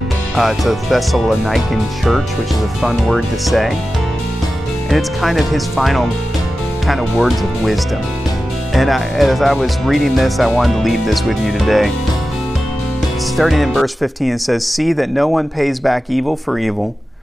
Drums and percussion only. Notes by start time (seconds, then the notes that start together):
0.11 kick, crash
0.35 open hi-hat, tambourine
0.59 kick, snare, ride, tambourine
0.83 open hi-hat, tambourine
1.07 kick, hi-hat pedal, ride, tambourine
1.32 open hi-hat, tambourine
1.55 kick, snare, ride, tambourine
1.79 open hi-hat, tambourine
2.03 kick, hi-hat pedal, ride, tambourine
2.27 open hi-hat, tambourine
2.51 kick, snare, ride, tambourine
2.74 open hi-hat, tambourine
2.98 kick, hi-hat pedal, ride, tambourine
3.22 open hi-hat, tambourine
3.46 kick, snare, ride, tambourine
3.70 open hi-hat, tambourine
3.95 kick, hi-hat pedal, ride
4.19 open hi-hat, tambourine
4.42 kick, snare, ride, tambourine
4.66 open hi-hat, tambourine
4.90 kick, hi-hat pedal, ride, tambourine
5.15 open hi-hat, tambourine
5.38 kick, snare, hi-hat pedal, ride, tambourine
5.63 open hi-hat, tambourine
5.86 kick, ride, tambourine
6.11 open hi-hat, tambourine
6.34 kick, snare, hi-hat pedal, ride, tambourine
6.58 open hi-hat, tambourine
6.82 kick, ride, tambourine
7.06 open hi-hat
7.30 kick, snare, ride, tambourine
7.54 open hi-hat, tambourine
7.78 kick, ride
8.02 open hi-hat, tambourine
8.26 kick, snare, ride, tambourine
8.50 open hi-hat, tambourine
8.73 kick, hi-hat pedal, ride, tambourine
8.98 open hi-hat
9.21 kick, snare, hi-hat pedal, ride, tambourine
9.45 open hi-hat, tambourine
9.69 kick, hi-hat pedal, ride, tambourine
9.93 open hi-hat, tambourine
10.16 kick, snare, ride, tambourine
10.40 open hi-hat, tambourine
10.64 kick, hi-hat pedal, ride, tambourine
10.88 open hi-hat, tambourine
11.12 kick, snare, ride, tambourine
11.36 open hi-hat, tambourine
11.60 kick, hi-hat pedal, ride, tambourine
11.83 open hi-hat, tambourine
12.07 kick, snare, hi-hat pedal, ride, tambourine
12.31 open hi-hat, tambourine
12.55 kick, hi-hat pedal, ride, tambourine
12.79 open hi-hat, tambourine
13.03 kick, snare, hi-hat pedal, ride, tambourine
13.27 open hi-hat, tambourine
13.51 kick, hi-hat pedal, ride
13.74 open hi-hat, tambourine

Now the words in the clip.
uh, to the Thessalonican church, which is a fun word to say. And it's kind of his final kind of words of wisdom. And I, as I was reading this, I wanted to leave this with you today. Starting in verse 15, it says, See that no one pays back evil for evil